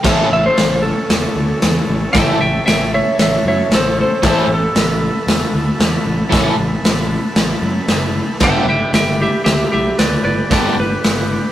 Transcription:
0.04 A1 A2 E3 A3 C#4 E4 A4, kick, snare, crash
0.31 A1 E5
0.46 C5
0.57 A1, snare, open hi-hat
0.82 A4
1.09 E1, snare, open hi-hat
1.35 D2
1.62 E2, snare, open hi-hat
1.89 A1
2.13 A1 A2 E3 A3 C#4 E5 G5, kick, snare, open hi-hat
2.17 A4
2.41 A1 E5 G5
2.66 A1 E5 G5, snare, open hi-hat
2.94 C#5 E5
3.19 A1 C#5 E5, snare, open hi-hat
3.45 F#2 C#5 E5
3.70 A1, snare, open hi-hat
3.74 A4 C5
4.01 A4 C5
4.23 A1 A2 E3 A3 C#4 E4 A4 B4, kick, snare, open hi-hat
4.29 A4 C5
4.48 A1
4.54 A4
4.75 A1, snare, open hi-hat
5.27 E1, snare, open hi-hat
5.53 D2
5.80 E2, snare, open hi-hat
6.06 A1
6.30 A1 A2 E3 A3 C#4 A4, kick, snare, open hi-hat
6.59 A1
6.84 A1, snare, open hi-hat
7.36 A1, snare, open hi-hat
7.62 F#2
7.88 F#1, snare, open hi-hat
8.40 G1 G2 D3 G3 B3 D4 G4 B4 E5, kick, snare, crash
8.44 G5
8.65 G1 E5
8.70 G5
8.93 G1 E5 G5, snare, open hi-hat
9.22 G4 E5
9.44 D2 G4 E5, snare, open hi-hat
9.72 B1 G4 E5
9.98 D2 B4 D5, snare, open hi-hat
10.24 G1 B4 D5
10.51 G1 G2 D3 G3 B3 D4 G4 B4 D5, kick, snare, open hi-hat
10.79 G1 B4
11.04 G1, snare, open hi-hat

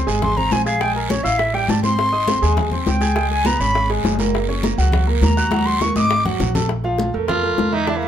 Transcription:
0.07 G#1 G#3 G#4 G#5, high conga, short guiro
0.22 C6, high bongo, high conga, low conga, long guiro
0.37 C4 C5 A#5 C6, high bongo, high conga, low conga
0.51 A#1 G#5, high bongo, low bongo, high conga, short guiro
0.66 G#4 F5 G#5 G#6, high bongo, short guiro
0.80 G#3 G#4 G5 G#5, high bongo, high conga, long guiro
0.95 A#4, high bongo, high conga
1.10 C#4 C#5 C#6, high bongo, high conga, short guiro
1.24 A1 E4 E5 F5 E6, short guiro
1.39 E5, high bongo, high conga, long guiro
1.53 G3 G4 G5, high bongo, high conga
1.68 G#1 A5, high bongo, low bongo, high conga, short guiro
1.83 C4 C5 C6, high bongo, high conga, short guiro
1.98 high bongo, high conga, long guiro
2.12 D#4 D#5 D#6, high bongo, high conga
2.27 C4 C5 C6, high bongo, high conga, short guiro
2.42 D#2 G#3 G#4 G#5, high conga, short guiro
2.57 high bongo, high conga, low conga, long guiro
2.71 C4 C5 C6, high bongo, high conga, low conga
2.86 C#2 G5, high bongo, low bongo, high conga, short guiro
3.01 G#4 G#5 G#6, high bongo, high conga, short guiro
3.15 G#3 G#4 G#5, high bongo, high conga, long guiro
3.30 G#5, high bongo, high conga
3.45 B3 B4 A#5 B5, high bongo, high conga, short guiro
3.59 G#1 C#4 C#5 B5 C#6, short guiro
3.74 high bongo, high conga, long guiro
3.89 G#3 G#4 G#5, high bongo, high conga
4.04 F#1, high bongo, low bongo, high conga, short guiro
4.19 A#3 A#4 A#5, high bongo, high conga, short guiro
4.34 high bongo, high conga, long guiro
4.48 C#4 C#5 C#6, high bongo, high conga
4.63 A#3 A#4 A#5, high bongo, high conga, short guiro
4.78 C#2 F#3 F#4 F#5, high conga, short guiro
4.92 high bongo, high conga, low conga, long guiro
5.07 A#3 A#4 A#5, high bongo, high conga
5.21 D#2 A#5, high bongo, low bongo, high conga, short guiro
5.37 F#4 F#5 F#6, high bongo, short guiro
5.51 F#3 F#4 F#5, high bongo, high conga, long guiro
5.66 C6, high bongo
5.81 A#3 A#4 A#5 C#6, high bongo, high conga, short guiro
5.95 G#1 D#4 D#5 D6 D#6, high conga, short guiro
6.11 high bongo, long guiro
6.25 F#3 F#4 F#5, high bongo, low conga
6.40 A#1, high bongo, low bongo, low conga, short guiro
6.55 A3 A4 A5, high bongo, low conga, short guiro
6.69 high bongo, high conga
6.84 F3 F4 F5, high bongo, high conga
6.98 high bongo, high conga
7.14 F2 A3 A4 A#4, high conga
7.28 A3 F4 A4 A#4, high bongo, high conga, low conga
7.43 A3 A4 A#4, high bongo, high conga
7.58 E2, high bongo, low bongo, high conga
7.72 E3 D#4 E4 E5, high bongo
7.87 E3 D4 E4 E5, high bongo, high conga
7.97 A#3
8.03 high bongo, high conga

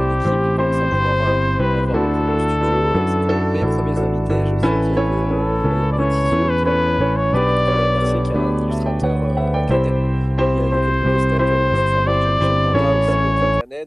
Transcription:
Already playing: C2 C3 C4 E4 G4 C5 D5
0.25 A1 C4 E4 G4 C5
0.58 C4 E4 G4 C5
0.92 G1 C4 E4 G4 C5
1.26 C4 E4 G4 C5
1.59 C2 C4 E4 G4 B4 C5
1.87 B4
1.94 D2 D3 D4 E4 F#4 A4
2.27 D4 E4 F#4 A4
2.61 D4 E4 F#4 B4
2.95 F#2 D4 E4 F#4 A4
3.28 D4 E4 F#4 A4
3.62 A1 D4 E4 F#4 A4
3.96 D4 E4 F#4 A4
4.29 G1 D4 E4 F#4 A4
4.63 A1 A2 C#4 E4 A4 B4
4.97 C#4 E4 A4 C#5
5.30 C#4 E4 A4 B4
5.64 C#2 C#4 E4 A4 B4
5.92 D5
5.98 C#4 E4 A4 B4 C#5
6.32 E2 C#4 E4 A4 B4
6.49 B4
6.66 C#4 E4 A4 B4 C#5
6.99 A1 C#4 E4 A4 C#5
7.16 C#5
7.33 B1 B2 B3 D4 G4 B4 D5
7.67 B3 D4 G4 C#5
8.01 B3 D4 G4 A4
8.34 D2 B3 D4 G4 B4
8.69 E5 A5
8.86 D5 G5
9.02 D2 C#5 F#5
9.37 B4 E5 F#5
9.54 A4 D5 G5
9.69 C2 C3 C4 E4 G4 C5
10.38 C4 E4 G4 C5
10.72 C4 E4 G4 C5
11.05 C2 C4 E4 G4 C5
11.39 C4 E4 G4 C5
11.72 G1 C4 E4 G4 C5
12.07 C4 E4 G4 C5 D5
12.40 G1 C4 E4 G4 C5
12.74 A1 A2 C#4 E4 A4 C#5
13.08 C#4 E4 A4 C#5
13.41 C#4 E4 A4 C#5

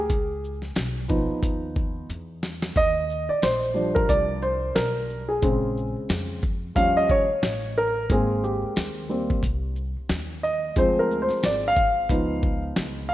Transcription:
Already playing: G#4
0.10 C#2, kick, closed hi-hat
0.44 shaker
0.62 snare
0.76 B1, snare, closed hi-hat
1.08 F3 B3 D#4, kick, closed hi-hat, shaker
1.30 muted upright bass stroke
1.43 D#2, kick, closed hi-hat
1.76 kick, shaker
2.09 E2, closed hi-hat
2.43 snare, shaker
2.62 snare
2.76 D#2 D#5, kick, closed hi-hat
3.10 shaker
3.29 D5, muted upright bass stroke
3.42 A#1 C5, snare, closed hi-hat
3.74 F3 G3 D4, shaker
3.95 A#4, kick
4.09 C2 D5, kick, closed hi-hat
4.42 C5, shaker
4.75 B1 A#4, snare, closed hi-hat
5.10 shaker
5.29 G#4
5.42 A#1 C#3 G#3 C4, kick, closed hi-hat
5.77 shaker
5.96 muted upright bass stroke
6.09 F2, snare, closed hi-hat
6.43 kick, shaker
6.75 D#2 F3 G3 C#4 F5, kick, closed hi-hat
6.97 D#5
7.09 C#5, kick, shaker
7.29 muted upright bass stroke
7.42 A1, snare, closed hi-hat
7.77 A#4, shaker
8.09 G#1 G#3 A#3 C4 G#4, kick, closed hi-hat
8.44 G4, shaker
8.63 muted upright bass stroke
8.76 D#2, snare, closed hi-hat
9.09 G3 A#3 C4, shaker
9.30 kick
9.43 C2, kick, closed hi-hat
9.76 shaker
9.96 muted upright bass stroke
10.09 D#2, snare, closed hi-hat
10.43 D#5, shaker
10.76 D2 F3 G#3 C4 C5, kick, closed hi-hat
10.99 A#4
11.11 shaker
11.22 C5
11.29 muted upright bass stroke, snare
11.43 G#1 D5, snare, closed hi-hat
11.68 F5
11.76 kick, closed hi-hat, shaker
12.09 C#2 F3 B3 D#4, kick, closed hi-hat
12.43 kick, shaker
12.76 C#2, snare, closed hi-hat
13.09 F5, shaker

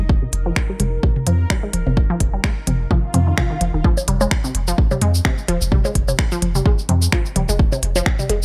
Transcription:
Already playing: D#4 D#5
0.00 F1
0.09 A#4, kick
0.23 C3
0.33 F1, closed hi-hat
0.46 F3
0.56 finger snap, kick
0.70 G3
0.80 F1 G#3, closed hi-hat, high tom
1.03 C3, kick
1.16 high tom
1.27 F2 F3, closed hi-hat
1.50 G3, finger snap, kick
1.63 G#3
1.73 D#1, closed hi-hat, low conga
1.87 F1 C3, high tom
1.97 kick
2.10 F3
2.20 F1, kick, closed hi-hat
2.33 G3
2.44 G#3, finger snap, kick
2.67 F1 C3, closed hi-hat, high tom, low conga
2.91 F3, kick, high tom, swell
3.14 F2 C4, closed hi-hat, high tom, low conga
3.27 D#3
3.38 F3, finger snap, kick, high tom
3.51 D#3
3.61 F1, closed hi-hat, low conga
3.74 D#1 D#3
3.84 F3, kick
3.97 high bongo, shaker
4.08 F1 G3, closed hi-hat, high tom
4.21 G#3, high bongo, shaker
4.31 finger snap, kick
4.44 C3, shaker
4.55 F1, closed hi-hat
4.68 F3, shaker
4.78 kick
4.91 G3, high tom, high bongo, shaker
5.02 F2 G#3, closed hi-hat
5.15 shaker
5.25 C3, finger snap, kick
5.38 shaker
5.48 D#1 F3, closed hi-hat, low conga
5.61 F1, shaker
5.72 G3, kick, high tom
5.85 G#3, high bongo, shaker
5.95 F1, kick, closed hi-hat
6.08 C3, high bongo, shaker
6.19 finger snap, kick
6.32 F3, shaker
6.42 F1, closed hi-hat, low conga
6.55 G3, high tom, shaker
6.66 G#3, kick
6.79 shaker
6.89 F2 C3, closed hi-hat, low conga
7.02 shaker
7.12 F3, finger snap, kick
7.26 shaker
7.36 D#1 G3, closed hi-hat, high tom, low conga
7.49 F1 G#3, shaker
7.59 kick
7.72 C3, high bongo, shaker
7.83 F1, closed hi-hat
7.96 F3, high bongo, shaker
8.06 finger snap, kick
8.19 G3, high tom, shaker
8.29 F1 G#3, closed hi-hat

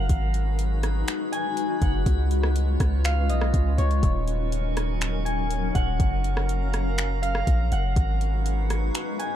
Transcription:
Already playing: F#5
0.09 G#1 G#3 D#4 F#4 G#4 B4 F#5 B5, kick, closed hi-hat
0.34 closed hi-hat
0.59 closed hi-hat
0.83 cross-stick, closed hi-hat
1.08 finger snap, closed hi-hat
1.32 G#5, closed hi-hat
1.57 closed hi-hat
1.82 F#1 F#5, kick, closed hi-hat
2.06 C#2 C#4 F4 C#5, kick, closed hi-hat
2.31 closed hi-hat
2.43 cross-stick
2.56 closed hi-hat
2.80 C#2, kick, cross-stick, closed hi-hat
3.05 F5, finger snap, closed hi-hat
3.29 B1 D#5, closed hi-hat
3.41 cross-stick
3.54 C#2, kick, closed hi-hat
3.78 C#2 C#5, closed hi-hat
3.91 closed hi-hat
4.03 D#1 F#3 D#4 F#4 A#4 D#5 C#6, kick, closed hi-hat
4.28 closed hi-hat
4.52 closed hi-hat
4.77 cross-stick, closed hi-hat
5.01 finger snap, closed hi-hat
5.25 G#5, closed hi-hat
5.50 closed hi-hat
5.75 D#1 F#5, kick, closed hi-hat
6.00 F#1 F#4 F5 A#5, kick, closed hi-hat
6.24 closed hi-hat
6.37 cross-stick
6.49 closed hi-hat
6.74 cross-stick, closed hi-hat
6.98 finger snap, closed hi-hat
7.22 F5, closed hi-hat
7.35 cross-stick
7.47 A#1, kick, closed hi-hat
7.72 F#1 F#5, closed hi-hat
7.96 G#1 G#3 D#4 F#4 G#4 B4 F#5 B5, kick, closed hi-hat
8.21 closed hi-hat
8.46 closed hi-hat
8.70 cross-stick, closed hi-hat
8.95 finger snap, closed hi-hat
9.19 G#5, closed hi-hat

